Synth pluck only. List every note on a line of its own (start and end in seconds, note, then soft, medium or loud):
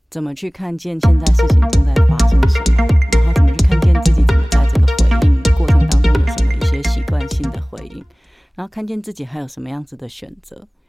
1.03 1.05 A#3 medium
1.39 1.41 A#4 medium
1.62 1.64 A#3 medium
1.96 1.98 A#4 medium
2.20 2.22 A#3 medium
2.55 2.57 A#4 medium
2.79 2.81 A#3 medium
3.13 3.15 A#4 medium
3.36 3.38 A#3 medium
3.71 3.73 A#4 medium
3.95 3.97 A#3 medium
4.29 4.31 A#4 medium
4.52 4.54 A#3 medium
4.88 4.90 A#4 medium
5.11 5.13 A#3 medium
5.45 5.47 A#4 medium
5.68 5.70 A#3 medium
6.04 6.06 A#4 medium
6.27 6.29 A#3 medium
6.61 6.63 A#4 medium
6.85 6.87 A#3 medium
7.20 7.22 A#4 medium
7.44 7.46 A#3 medium
7.78 7.82 A#3 medium
7.90 7.93 A#4 loud
8.01 8.04 F4 medium
8.37 8.39 A#3 medium